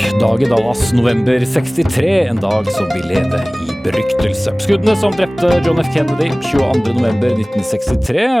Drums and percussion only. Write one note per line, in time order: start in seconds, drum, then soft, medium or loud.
0.03 darbuka tek medium
0.03 frame drum medium
0.81 darbuka dum loud
0.81 frame drum medium
1.06 darbuka tek medium
1.06 frame drum medium
1.58 darbuka tek medium
1.58 frame drum medium
1.85 darbuka dum loud
1.85 frame drum medium
2.37 darbuka tek medium
2.37 frame drum medium
3.15 frame drum medium
3.15 darbuka dum loud
3.42 darbuka tek medium
3.42 frame drum medium
3.93 darbuka tek medium
3.93 frame drum medium
4.19 frame drum medium
4.19 darbuka dum loud
4.72 darbuka tek medium
4.72 frame drum medium
5.50 frame drum loud
5.50 darbuka dum loud
5.77 darbuka tek medium
5.77 frame drum medium
6.02 darbuka ka soft
6.28 darbuka tek medium
6.28 frame drum medium
6.54 darbuka dum medium
6.54 frame drum loud
7.08 darbuka tek medium
7.08 frame drum medium
7.34 darbuka ka soft
7.75 darbuka ka soft
7.88 darbuka dum loud
7.88 frame drum medium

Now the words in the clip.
dag i Dallas, november 63, en dag som vil leve i beryktelse. Skuddene som drepte John F. Kennedy 22.11.1963